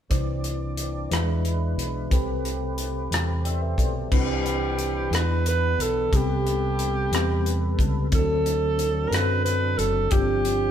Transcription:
0.09 C2 C3 E3 C4 D4 E4 B4 C5 D5, kick, closed hi-hat
0.44 closed hi-hat
0.77 closed hi-hat
1.11 E2 E3 G#3 D4 E4 G#4 B4, cross-stick, closed hi-hat
1.45 closed hi-hat
1.77 B1, closed hi-hat
2.10 C2 C3 A3 C4 G4 A4 B4, kick, closed hi-hat
2.45 closed hi-hat
2.78 closed hi-hat
3.11 E2, cross-stick, closed hi-hat
3.45 C5 D5 E5 G5, closed hi-hat
3.62 A4 B4 C5 E5
3.78 B1 A4 D5, kick, closed hi-hat
3.94 G4 A4 C5
4.11 C2 C3 E3 C4 D4 E4 G4 B4, kick, crash
4.46 closed hi-hat
4.79 closed hi-hat
5.11 E2 E3 B3 D4 E4 F4 G#4 B4, closed hi-hat
5.15 B4, cross-stick
5.46 B4, closed hi-hat
5.78 B1 A4, closed hi-hat
6.11 C2 C3 G3 B3 C4 G4 A4 B4, kick, closed hi-hat
6.16 G4
6.47 closed hi-hat
6.79 closed hi-hat
7.11 E2 B3 C4 G4 B4, cross-stick, closed hi-hat
7.46 closed hi-hat
7.79 C#2, kick, closed hi-hat
8.12 D2 D3 F#3 C4 D4 E4 A4, kick, closed hi-hat
8.21 F#4
8.46 closed hi-hat
8.79 closed hi-hat
9.08 F#2 A#4
9.12 C4 D4 F#4 A4 B4, cross-stick, closed hi-hat
9.45 B4, closed hi-hat
9.78 F#1 A4, closed hi-hat
10.11 G1 G2 F3 B3 C4 D4 F4 G4, kick, closed hi-hat
10.18 C4
10.45 closed hi-hat

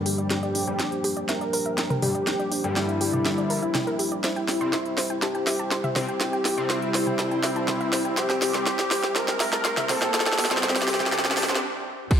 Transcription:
Already playing: G2 D3 F3 G3 A#3 D4 G4 C5 G5
0.06 G4, open hi-hat
0.18 D5, closed hi-hat
0.30 G4, snare, closed hi-hat
0.43 D5, closed hi-hat
0.55 D4, open hi-hat
0.67 G2 D3 G3 G5, closed hi-hat
0.80 G5, snare, closed hi-hat
0.92 closed hi-hat
1.04 G4, open hi-hat
1.17 D5, closed hi-hat
1.29 A#4 E5, snare, closed hi-hat
1.41 D5, closed hi-hat
1.53 A#4, open hi-hat
1.66 E5, closed hi-hat
1.78 G5, snare, closed hi-hat
1.90 A#4, closed hi-hat, mid tom
2.02 G2 D3 G3 G4, open hi-hat, mid tom
2.15 D5, closed hi-hat
2.27 G4, snare, closed hi-hat
2.39 D5, closed hi-hat
2.52 D4, open hi-hat
2.64 G2 D3 G3 G5, closed hi-hat
2.76 E4 G5, snare, closed hi-hat
2.89 closed hi-hat
3.01 G4, open hi-hat
3.13 D5, mid tom
3.25 E5, snare, closed hi-hat
3.38 D5, closed hi-hat
3.50 A#4, open hi-hat
3.62 E5, closed hi-hat
3.75 G5, snare, closed hi-hat, mid tom
3.87 A#4, closed hi-hat
3.99 G4, open hi-hat
4.12 D5, closed hi-hat
4.24 C4 E4 G4 C5, snare, closed hi-hat, riser
4.36 G5, closed hi-hat
4.48 G4, snare, open hi-hat
4.61 C3 G3 C4 C6, closed hi-hat
4.73 C6, snare, closed hi-hat
4.86 closed hi-hat
4.95 C5, snare, open hi-hat
5.10 G5, closed hi-hat
5.22 G4 E5 A5, snare, closed hi-hat
5.35 G5, closed hi-hat
5.47 E5, snare, open hi-hat
5.59 A5, closed hi-hat
5.71 C6, snare, closed hi-hat
5.84 E5, closed hi-hat, mid tom
5.96 C3 G3 C4 G4 C5, snare, open hi-hat, mid tom
6.08 G5, closed hi-hat
6.21 C5, snare, closed hi-hat
6.33 G5, closed hi-hat
6.45 G4, snare, open hi-hat
6.58 C3 G3 C4 C6
6.70 E4 C6, snare, closed hi-hat
6.82 closed hi-hat
6.94 C5, snare, open hi-hat
7.07 G5, mid tom
7.19 A5, snare, closed hi-hat
7.31 G5, closed hi-hat
7.43 E5, snare, open hi-hat
7.56 A5, closed hi-hat
7.68 C6, snare, closed hi-hat, mid tom
7.81 E5, closed hi-hat
7.93 C5, snare, open hi-hat
8.05 G5, closed hi-hat
8.17 G4 C5, snare, closed hi-hat
8.30 G5, snare, closed hi-hat
8.42 G4, snare, open hi-hat
8.54 C3 G3 C4 C6, snare, closed hi-hat
8.66 C6, snare, closed hi-hat
8.79 snare, closed hi-hat
8.91 C5, snare, open hi-hat
9.03 G5, snare
9.16 A#4 A5, snare, closed hi-hat
9.28 G5, snare, closed hi-hat
9.40 E5, snare, open hi-hat
9.53 A5, snare, closed hi-hat
9.65 C6, snare, closed hi-hat
9.77 E5, snare, closed hi-hat, mid tom
9.89 C3 G3 C4 A4 C5, snare, open hi-hat, mid tom
10.02 G5, snare, closed hi-hat
10.14 C5, snare, closed hi-hat
10.20 snare
10.26 G5, snare, closed hi-hat
10.32 snare
10.38 G4, snare, open hi-hat
10.45 snare
10.51 C3 G3 C4 C6, snare, closed hi-hat
10.57 snare
10.63 G4 C6, snare, closed hi-hat
10.69 snare
10.76 snare, open hi-hat
10.82 snare
10.88 C5, snare, open hi-hat
10.94 snare
11.00 G5, snare, closed hi-hat, mid tom
11.06 snare
11.12 A5, snare, closed hi-hat
11.19 snare
11.25 G5, snare, closed hi-hat
11.31 snare
11.37 A5, snare, open hi-hat
11.43 snare
11.49 C3 G3 C4 C6, snare, closed hi-hat
11.55 snare
12.11 F4 G4, kick, closed hi-hat, crash

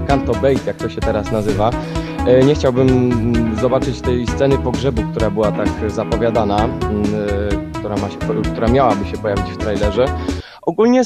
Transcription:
0.09 E2 E3 C#4 D#4 B4, kick, closed hi-hat
0.23 E2
0.32 E2 E4, snare, closed hi-hat
0.56 E3, snare, closed hi-hat
0.79 E2 E4, closed hi-hat
1.02 E2 C#4, kick, snare, closed hi-hat
1.26 B1 E4, closed hi-hat
1.49 G#1 E3 C#4 D#4 B4, snare, closed hi-hat
1.72 E3 C#4 D#4 F#4, kick, closed hi-hat
1.83 E3 C#4 D#4 B4
1.95 E4, kick, closed hi-hat
2.05 E3 C#4 D#4 B4
2.18 E2 C#4, closed hi-hat
2.28 E2 E3 C#4 D#4 B4
2.40 E3 C#4 D#4 E4 B4, snare, closed hi-hat
2.54 E2
2.66 closed hi-hat
2.75 G#1 E3 C#4 D#4 B4
2.88 F#4, kick, snare, closed hi-hat
3.11 G#1 E4, snare, closed hi-hat
3.23 E3
3.34 E2 D#4, kick, closed hi-hat
3.45 E2 E3 B3 D#4 G#4
3.58 B1 E4, closed hi-hat
3.68 E3 B3 D#4 G#4
3.81 B1, snare, closed hi-hat
4.04 E2 E4, closed hi-hat
4.28 E2 E3 B3 D#4 G#4, kick, snare, closed hi-hat
4.51 D#2 E4, closed hi-hat
4.73 D#2, snare, closed hi-hat
4.97 E3 D#4, kick, closed hi-hat
5.19 E4, kick, closed hi-hat
5.43 E3 C#4, closed hi-hat
5.54 E3 B3 D#4 F#4
5.65 E2 D#4, snare, closed hi-hat
5.76 E2 E3 B3 D#4 G#4
5.88 E3, closed hi-hat
6.00 E3 B3 D#4 G#4
6.12 E4, kick, closed hi-hat
6.23 E3 B3 D#4 G#4
6.35 E2 D#4, closed hi-hat
6.58 E2 E3 B3 C#4 E4 A4, kick, closed hi-hat
6.71 E2
6.81 E2 F#4, kick, closed hi-hat
7.04 E3, snare, closed hi-hat
7.28 E2 F#4, closed hi-hat
7.50 E2 D#4, kick, closed hi-hat
7.74 A1 E4, closed hi-hat
7.96 F#2 E3 B3 C#4 G#4, snare, closed hi-hat
8.20 E3 B3 C#4 D#4 A4, snare, closed hi-hat
8.31 E3 B3 C#4 A4
8.44 E4, kick, closed hi-hat
8.55 E3 B3 C#4 A4
8.67 E2 C#4, kick, closed hi-hat
8.78 E2 E3 B3 C#4 D#4
8.89 E3 B3 C#4 E4, snare, closed hi-hat
9.01 E2
9.14 G#2, closed hi-hat
9.24 E3 B3 C#4 A4
9.36 F#2 F#4, kick, closed hi-hat
9.60 E2 E4, snare
9.75 snare
9.83 E2 E4, kick, closed hi-hat
9.94 E2 C#4 F#4 A4
10.07 E2 F#4, closed hi-hat
10.18 C#4 F#4 A4
10.28 E2, snare, closed hi-hat

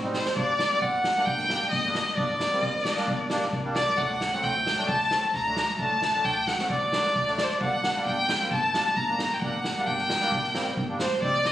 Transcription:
Already playing: A1 C4
0.02 G3 C4 D#4
0.14 C5, snare
0.25 snare
0.36 G1 G3 A#3 D4 D5, kick
0.59 snare
0.71 G3 A#3 C4
0.81 G1 F#5, kick
1.04 snare
1.15 G3 A#3 D4
1.25 G1 G5, kick
1.39 snare
1.50 G3 A#3 D4, snare
1.61 snare
1.71 G1 D#5, kick, snare
1.83 G3 A#3 D4, snare
1.95 snare
2.15 G1 G3 A#3 D4 D5, kick
2.40 snare
2.51 G3 A#3 C4
2.63 G1, kick
2.85 snare
2.96 G3 A#3 D4, snare
3.08 G1, kick
3.30 G3 A#3 D4, snare
3.42 snare
3.53 C2, kick
3.64 G3 A#3 D4
3.75 D5, snare
3.97 D2 F#3 A3 D4 F#5, kick
4.21 snare
4.32 F#3 A3 C4
4.43 D2 G5, kick
4.67 snare
4.77 F#3 A3 D4
4.89 D2 A5, kick
5.11 F#3 A3 C4, snare
5.34 D2 A#5, kick, snare
5.46 F#3 A3 D4
5.56 snare
5.79 D2 F#3 A3 D4 A5, kick
6.02 snare
6.13 F#3 A3 D4
6.25 D2 G5, kick
6.47 F#5, snare
6.58 F#3 A3 C4, snare
6.70 D2 D5, kick
6.93 F#3 A3 D4, snare
7.04 snare
7.16 D2, kick
7.26 F#3 A3 D4, snare
7.38 D5, snare
7.44 C5
7.50 D5
7.60 G1 G3 A#3 D4 F#5, kick
7.84 snare
7.94 G3 A#3 D4
8.06 G1 G5, kick
8.29 snare
8.38 G3 A#3 C4
8.51 G1 A5, kick
8.73 G3 A#3 D4, snare
8.86 snare
8.96 G1 A#5, kick
9.08 G3 A#3 D4
9.19 snare
9.34 G5
9.40 G1 G3 A#3 D4 F#5, kick
9.64 snare
9.76 G3 A#3 D4
9.87 G1 G5, kick
9.98 snare
10.10 snare
10.21 G3 A#3 D4, snare
10.32 G1, kick
10.43 snare
10.53 G3 A#3 C4, snare
10.77 G1, kick
10.88 G3 A#3 D4
10.99 C5, snare
11.22 C2 G3 C4 D#4 D5, kick
11.45 D#5, snare

